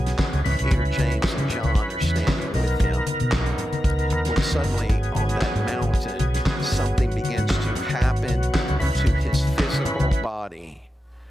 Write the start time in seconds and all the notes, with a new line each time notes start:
Already playing: B1 F#3 B3 G#4
0.06 snare, closed hi-hat
0.19 kick, snare, clap, high conga
0.33 C#2, closed hi-hat, high conga
0.45 C#2 E3 C#4 B4, open hi-hat, muted conga, low conga
0.59 C2, closed hi-hat
0.71 C#2, kick, closed hi-hat, muted conga, low conga
0.85 closed hi-hat
0.98 C#2, closed hi-hat, muted conga, high conga
1.10 closed hi-hat, high conga
1.23 kick, snare, clap, muted conga
1.38 C#3, closed hi-hat
1.50 closed hi-hat, muted conga, low conga
1.63 C#2, closed hi-hat, high conga
1.74 kick, closed hi-hat, muted conga
1.90 closed hi-hat
2.01 E2, closed hi-hat, muted conga, high conga
2.16 snare, closed hi-hat
2.27 kick, snare, clap, muted conga, high conga
2.41 closed hi-hat, high conga
2.54 B1 D#3 B3 A#4, open hi-hat, muted conga, low conga
2.67 closed hi-hat
2.80 B1, kick, closed hi-hat, low conga
2.93 closed hi-hat
3.07 closed hi-hat, muted conga, high conga
3.20 B2, closed hi-hat, high conga
3.32 B1, kick, snare, clap
3.46 closed hi-hat
3.58 closed hi-hat, low conga
3.72 closed hi-hat, high conga
3.84 C#2, kick, closed hi-hat
3.99 closed hi-hat
4.10 D#2, closed hi-hat, high conga
4.25 snare, closed hi-hat
4.37 kick, snare, clap, high conga
4.51 D#2, closed hi-hat, high conga
4.64 F#1, open hi-hat, muted conga, low conga
4.78 G1, closed hi-hat
4.89 G#1 F#3 G#4, kick, closed hi-hat, muted conga, low conga
5.03 closed hi-hat
5.15 G#1, closed hi-hat, muted conga, high conga
5.29 closed hi-hat, high conga
5.41 muted fingered electric bass stroke, kick, snare, clap, muted conga
5.55 G#2, closed hi-hat
5.68 closed hi-hat, low conga
5.81 G#1, closed hi-hat, high conga
5.94 kick, closed hi-hat
6.08 closed hi-hat
6.19 B1, closed hi-hat, muted conga, high conga
6.34 snare, closed hi-hat
6.46 kick, snare, clap, high conga
6.60 closed hi-hat, high conga
6.72 G1, open hi-hat, muted conga, low conga
6.86 closed hi-hat
6.98 G#1 F#4, kick, closed hi-hat, low conga
7.11 closed hi-hat
7.24 closed hi-hat, muted conga, high conga
7.37 G#2, closed hi-hat, high conga
7.50 G#1, kick, snare, clap
7.64 closed hi-hat
7.75 closed hi-hat, muted conga, low conga
7.89 closed hi-hat, high conga
8.01 G#1, kick, closed hi-hat, muted conga
8.16 closed hi-hat
8.28 B1, closed hi-hat, high conga
8.43 closed hi-hat
8.54 kick, snare, clap, muted conga, high conga
8.68 C#2, closed hi-hat, high conga
8.79 C#2 E3 C#4 B4, open hi-hat, low conga
8.95 C2, closed hi-hat
9.06 C#2, kick, closed hi-hat, muted conga, low conga
9.21 closed hi-hat
9.33 C#2, closed hi-hat, muted conga, high conga
9.46 closed hi-hat, high conga
9.59 muted fingered electric bass stroke, kick, snare, clap
9.73 C#3, closed hi-hat
9.85 closed hi-hat, low conga
9.99 C#2, closed hi-hat, high conga
10.11 kick, closed hi-hat